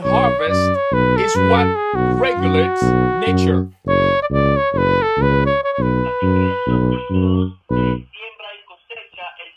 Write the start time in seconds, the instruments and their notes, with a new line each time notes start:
0.04 tuba B1, cornet C#5
0.39 cornet D5
0.48 tuba F#2, cornet D5
0.75 cornet C#5
0.92 tuba B1, cornet B4
1.17 cornet A4
1.35 tuba F#2, cornet B4
1.57 cornet A4
1.75 cornet G#4
1.93 tuba B1, cornet F#4
2.14 cornet F#4
2.22 cornet F4
2.37 tuba F#2, cornet F#4
2.81 tuba B1
3.27 tuba F#2
3.86 tuba F#1, cornet C#5
4.22 cornet D5
4.30 tuba C#2, cornet D5
4.57 cornet C#5
4.72 tuba F#1, cornet C#5
4.77 cornet B4
5.02 cornet A4
5.17 tuba C#2
5.22 cornet B4
5.46 cornet C#5
5.64 cornet C#5
5.73 cornet C#5
5.78 tuba B1, cornet B4
6.22 tuba F#2
6.67 tuba B1
7.10 tuba F#2
7.70 tuba B1, cornet B4